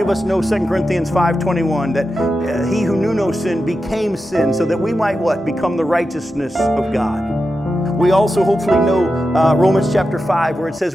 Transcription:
<<
  \new Staff \with { instrumentName = "Grand piano" } { \time 3/4 \key e \phrygian \tempo 4 = 84 << { r2. | r2. | r2. | r2 a''8 f''8 |
r2. | } \\ { c''2. | <gis' b' e''>2. | <g' c'' e''>2. | <a' d'' f''>2. |
<gis' b' e''>2. | } >> }
  \new Staff \with { instrumentName = "Grand piano" } { \clef bass \time 3/4 \key e \phrygian d,8 a,8 d8 f4. | e,8 b,8 e8 gis4. | a,8 e8 g8 c'4. | d,8 a,8 d8 f4. |
e,8 b,8 d8 gis4. | }
>>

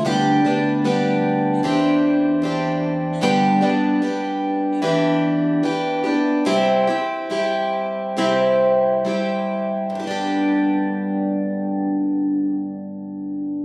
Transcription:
<<
  \new Staff \with { instrumentName = "Twelve-string acoustic guitar" } { \time 4/4 \key g \major \tempo 4 = 72 <d g b d' g'>8 <b d' g'>8 <g b d' g'>4 <e c' d' g'>4 <e c' d' g'>4 | <g, d g b d' g'>8 <g b d' g'>8 <g b d' g'>4 <e b d' g'>4 <e b d' g'>8 <b d' g'>8 | <c g c' e' g'>8 <c' e' g'>8 <g c' e' g'>4 <c g c' e' g'>4 <g c' e' g'>4 | <g, d g b d' g'>1 | }
  \new Staff \with { instrumentName = "Fingered electric bass" } { \clef bass \time 4/4 \key g \major d,8 d,4. e,2 | r1 | r1 | r1 | }
>>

